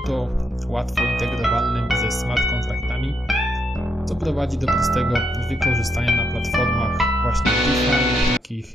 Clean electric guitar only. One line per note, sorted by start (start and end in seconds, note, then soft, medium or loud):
0.97 1.44 D#5 medium
1.44 1.90 E5 medium
1.91 2.36 F#5 medium
2.37 3.30 F#5 loud
3.30 3.72 A5 medium
4.68 5.16 E5 medium
5.15 5.62 F#5 medium
5.62 6.07 G5 medium
6.08 7.00 G5 loud
6.54 7.00 D5 loud
7.00 7.47 E5 loud
7.00 7.43 B5 medium
7.47 7.89 F#5 loud
7.92 8.35 F#5 loud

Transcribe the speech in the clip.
to łatwo integrowalnym ze smart kontraktami co prowadzi do prostego wykorzystania na platformach właśnie DeFi, takich